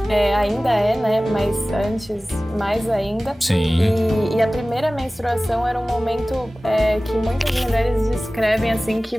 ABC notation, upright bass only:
X:1
M:4/4
L:1/8
Q:"Swing" 1/4=133
K:F
V:1 name="Upright bass" clef=bass
A,,,2 B,,,2 C,,2 G,,,2 | A,,,2 D,,2 C,,2 E,,2 | F,,2 G,,2 A,,2 F,,2 | B,,,2 D,,2 C,,2 B,,,2 |
F,,,2 G,,,2 A,,,2 C,, z |]